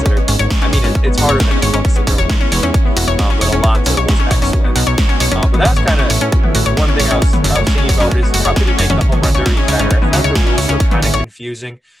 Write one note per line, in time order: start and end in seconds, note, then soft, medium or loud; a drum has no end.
0.00 1.81 D#4 medium
0.06 3.60 G#3 medium
0.06 1.83 B3 medium
0.06 0.09 C#4 medium
0.06 kick loud
0.06 closed hi-hat medium
0.17 0.23 B3 medium
0.17 closed hi-hat soft
0.28 0.36 G#1 medium
0.28 0.34 C#4 medium
0.28 open hi-hat loud
0.39 0.47 G#1 medium
0.39 0.45 C#5 loud
0.39 closed hi-hat soft
0.50 0.54 C#4 loud
0.50 kick loud
0.50 snare loud
0.50 closed hi-hat medium
0.62 0.71 C#4 loud
0.62 closed hi-hat soft
0.73 0.81 G#1 medium
0.73 0.79 C#5 medium
0.73 kick medium
0.73 open hi-hat loud
0.84 0.92 G#2 medium
0.84 0.93 C#4 loud
0.84 open hi-hat medium
0.95 1.01 C#4 medium
0.95 kick loud
0.95 closed hi-hat medium
1.06 1.12 B3 medium
1.18 1.26 G#1 medium
1.18 1.27 F#4 medium
1.18 open hi-hat loud
1.29 1.37 G#1 medium
1.29 1.35 C#5 loud
1.29 closed hi-hat medium
1.40 1.43 C#4 loud
1.40 kick loud
1.40 snare loud
1.40 closed hi-hat medium
1.51 1.60 C#4 loud
1.51 closed hi-hat soft
1.62 1.70 G#1 loud
1.62 1.68 C#5 medium
1.62 open hi-hat loud
1.74 1.81 G#1 medium
1.74 1.82 C#4 loud
1.74 closed hi-hat soft
1.84 3.62 B3 medium
1.84 1.88 C#4 medium
1.84 3.62 E4 medium
1.84 kick loud
1.84 closed hi-hat medium
1.96 2.02 B3 medium
1.96 closed hi-hat soft
2.07 2.15 E1 medium
2.07 2.13 C#4 medium
2.07 kick medium
2.07 open hi-hat loud
2.18 2.26 E1 medium
2.18 2.24 C#5 loud
2.18 closed hi-hat medium
2.29 2.33 C#4 loud
2.29 kick loud
2.29 snare loud
2.29 closed hi-hat medium
2.41 2.50 C#4 loud
2.41 closed hi-hat soft
2.52 2.60 E1 medium
2.52 2.58 C#5 medium
2.52 open hi-hat loud
2.63 2.71 E2 medium
2.63 2.72 C#4 loud
2.63 closed hi-hat medium
2.74 2.80 C#4 medium
2.74 kick loud
2.74 closed hi-hat medium
2.85 2.91 B3 medium
2.97 3.05 E1 loud
2.97 3.06 F#4 medium
2.97 open hi-hat loud
3.08 3.16 E1 medium
3.08 3.14 C#5 loud
3.08 closed hi-hat soft
3.19 3.23 C#4 loud
3.19 kick loud
3.19 snare loud
3.19 closed hi-hat medium
3.30 3.39 C#4 loud
3.30 closed hi-hat soft
3.41 3.49 E1 medium
3.41 3.47 C#5 medium
3.41 open hi-hat loud
3.52 3.60 E1 medium
3.52 3.62 C#4 loud
3.52 closed hi-hat medium
3.64 5.41 F#3 medium
3.64 7.18 B3 medium
3.64 3.67 C#4 medium
3.64 5.41 D#4 medium
3.64 kick loud
3.64 closed hi-hat medium
3.75 3.81 B3 medium
3.75 closed hi-hat soft
3.86 3.94 B1 medium
3.86 3.92 C#4 medium
3.86 open hi-hat loud
3.97 4.05 B1 medium
3.97 4.03 C#5 loud
3.97 closed hi-hat soft
4.08 4.12 C#4 loud
4.08 kick loud
4.08 snare loud
4.08 closed hi-hat medium
4.20 4.29 C#4 loud
4.20 closed hi-hat soft
4.31 4.39 B1 medium
4.31 4.37 C#5 medium
4.31 kick medium
4.31 open hi-hat loud
4.42 4.50 F#1 medium
4.42 4.51 C#4 loud
4.42 open hi-hat medium
4.53 4.59 C#4 medium
4.53 kick loud
4.53 closed hi-hat medium
4.64 4.70 B3 medium
4.76 4.84 B1 medium
4.76 4.85 F#4 medium
4.76 open hi-hat loud
4.87 4.95 B1 medium
4.87 4.93 C#5 loud
4.87 closed hi-hat medium
4.98 5.02 C#4 loud
4.98 kick loud
4.98 snare loud
4.98 closed hi-hat medium
5.09 5.18 C#4 loud
5.09 closed hi-hat soft
5.20 5.28 B1 medium
5.20 5.26 C#5 medium
5.20 open hi-hat loud
5.31 5.40 F#1 medium
5.31 5.41 C#4 loud
5.31 closed hi-hat soft
5.43 8.97 A3 medium
5.43 5.46 C#4 medium
5.43 7.20 E4 medium
5.43 kick loud
5.43 closed hi-hat medium
5.54 5.60 B3 medium
5.54 closed hi-hat soft
5.54 mid tom medium
5.65 5.73 A1 medium
5.65 5.71 C#4 medium
5.65 kick medium
5.65 open hi-hat loud
5.76 5.84 A1 medium
5.76 5.82 C#5 medium
5.76 closed hi-hat soft
5.88 5.91 C#4 loud
5.88 kick loud
5.88 snare loud
5.88 closed hi-hat medium
5.99 6.08 C#4 loud
5.99 closed hi-hat soft
6.10 6.18 A1 medium
6.10 6.16 C#5 medium
6.10 open hi-hat loud
6.21 6.29 A2 medium
6.21 6.30 C#4 loud
6.21 closed hi-hat soft
6.32 6.38 C#4 medium
6.32 kick loud
6.32 closed hi-hat medium
6.43 6.50 B3 medium
6.43 mid tom medium
6.55 6.63 A1 medium
6.55 6.64 F#4 medium
6.55 open hi-hat loud
6.66 6.74 A1 medium
6.66 6.72 C#5 loud
6.66 closed hi-hat soft
6.77 6.81 C#4 loud
6.77 kick loud
6.77 snare loud
6.77 closed hi-hat medium
6.88 6.97 C#4 loud
6.88 closed hi-hat soft
7.00 7.08 A1 medium
7.00 7.06 C#5 medium
7.00 open hi-hat loud
7.11 7.19 A1 medium
7.11 7.20 C#4 loud
7.11 closed hi-hat medium
7.22 8.99 G#3 medium
7.22 7.26 C#4 medium
7.22 8.99 F#4 medium
7.22 kick loud
7.22 closed hi-hat medium
7.33 7.39 B3 medium
7.33 closed hi-hat soft
7.33 mid tom medium
7.44 7.52 F#1 medium
7.44 7.50 C#4 medium
7.44 open hi-hat loud
7.55 7.63 F#1 medium
7.55 7.62 C#5 medium
7.55 closed hi-hat soft
7.67 7.70 C#4 loud
7.67 kick loud
7.67 snare loud
7.67 closed hi-hat medium
7.78 7.87 C#4 loud
7.78 closed hi-hat soft
7.89 7.97 F#1 loud
7.89 7.95 C#5 medium
7.89 kick medium
7.89 open hi-hat loud
8.00 8.08 F#2 medium
8.00 8.09 C#4 loud
8.00 open hi-hat medium
8.11 8.18 C#4 medium
8.11 kick loud
8.11 closed hi-hat medium
8.23 8.29 B3 medium
8.34 8.42 F#1 medium
8.34 8.43 F#4 medium
8.34 open hi-hat loud
8.45 8.53 F#1 medium
8.45 8.51 C#5 medium
8.45 closed hi-hat medium
8.56 8.60 C#4 loud
8.56 kick loud
8.56 snare loud
8.56 closed hi-hat medium
8.67 8.77 C#4 loud
8.67 closed hi-hat soft
8.79 8.87 F#1 loud
8.79 8.85 C#5 medium
8.79 open hi-hat loud
8.90 8.98 F#1 medium
8.90 8.99 C#4 loud
8.90 closed hi-hat medium
8.90 mid tom medium
9.01 10.78 C#3 medium
9.01 9.05 C#4 medium
9.01 10.78 C#4 medium
9.01 10.78 D#4 medium
9.01 11.24 E4 medium
9.01 10.78 G#4 medium
9.01 kick loud
9.01 closed hi-hat medium
9.12 9.18 B3 medium
9.12 closed hi-hat soft
9.12 mid tom medium
9.23 9.31 C#2 medium
9.23 9.30 C#4 medium
9.23 kick medium
9.23 open hi-hat medium
9.35 9.43 C#2 medium
9.35 9.41 C#5 loud
9.35 closed hi-hat medium
9.46 9.50 C#4 loud
9.46 kick loud
9.46 snare loud
9.46 closed hi-hat medium
9.57 9.66 C#4 loud
9.57 closed hi-hat soft
9.68 9.76 C#2 medium
9.68 9.74 C#5 medium
9.68 open hi-hat loud
9.79 9.87 G#1 medium
9.79 9.89 C#4 loud
9.79 closed hi-hat medium
9.91 9.97 C#4 medium
9.91 kick loud
9.91 closed hi-hat medium
10.02 10.08 B3 medium
10.02 mid tom medium
10.13 10.21 C#2 loud
10.13 10.22 F#4 medium
10.13 open hi-hat loud
10.24 10.32 C#2 medium
10.24 10.30 C#5 loud
10.24 closed hi-hat medium
10.35 10.39 C#4 loud
10.35 kick loud
10.35 snare loud
10.35 closed hi-hat medium
10.47 10.56 C#4 loud
10.47 closed hi-hat soft
10.58 10.66 C#2 loud
10.58 10.64 C#5 medium
10.58 open hi-hat loud
10.69 10.77 C#2 medium
10.69 10.78 C#4 loud
10.69 closed hi-hat medium
10.80 11.24 A3 medium
10.80 11.24 B3 medium
10.80 10.84 C#4 medium
10.80 kick loud
10.80 closed hi-hat medium
10.91 10.97 B3 medium
10.91 closed hi-hat soft
10.91 mid tom medium
11.02 11.10 A1 medium
11.02 11.09 C#4 medium
11.02 open hi-hat loud
11.14 11.22 A1 medium
11.14 11.20 C#5 loud
11.14 closed hi-hat medium